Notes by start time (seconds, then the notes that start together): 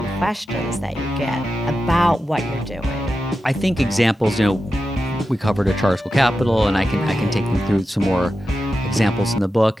0.02 G1 G2
0.26 muted overdriven electric guitar stroke, muted picked electric bass stroke
0.49 A#1 A#2
0.74 G1 G2
0.96 C#2 C#3
1.21 C2 C3
1.44 A#1 A#2
1.90 G1 G2, kick, closed hi-hat
2.14 muted picked electric bass stroke, muted overdriven electric guitar stroke, closed hi-hat
2.37 A#1 A#2, snare, closed hi-hat, tambourine
2.60 G1 G2, closed hi-hat
2.83 C#2 C#3, kick, closed hi-hat
3.08 C2 C3, kick, closed hi-hat
3.32 muted overdriven electric guitar stroke, muted picked electric bass stroke, snare, closed hi-hat, tambourine
3.55 G1 G2, closed hi-hat
3.77 G1 G2, kick, closed hi-hat
4.01 muted overdriven electric guitar stroke, muted picked electric bass stroke, closed hi-hat
4.25 A#1 A#2, snare, closed hi-hat, tambourine
4.49 G1 G2, closed hi-hat
4.73 C#2 C#3, kick, closed hi-hat
4.96 C2 C3, kick, closed hi-hat
5.19 muted picked electric bass stroke, muted overdriven electric guitar stroke, snare, closed hi-hat, tambourine
5.44 G1 G2, closed hi-hat
5.56 snare
5.67 G1 G2 D5, kick, closed hi-hat
5.91 D5, muted overdriven electric guitar stroke, muted picked electric bass stroke, closed hi-hat
6.12 A#1 A#2 B4, snare, closed hi-hat, tambourine
6.36 G1 G2, closed hi-hat
6.59 C#2 C#3, kick, closed hi-hat
6.84 C2 C3 G4, kick, closed hi-hat
7.07 A#1 A#2, snare, closed hi-hat, tambourine
7.32 closed hi-hat
7.55 G1 G2, kick, closed hi-hat
7.78 muted overdriven electric guitar stroke, muted picked electric bass stroke, closed hi-hat
8.01 A#1 A#2, snare, closed hi-hat, tambourine
8.25 G1 G2, closed hi-hat
8.48 C#2 C#3, kick, closed hi-hat
8.73 C2 C3, kick, closed hi-hat
8.95 A#1 A#2, snare, closed hi-hat, tambourine
9.20 closed hi-hat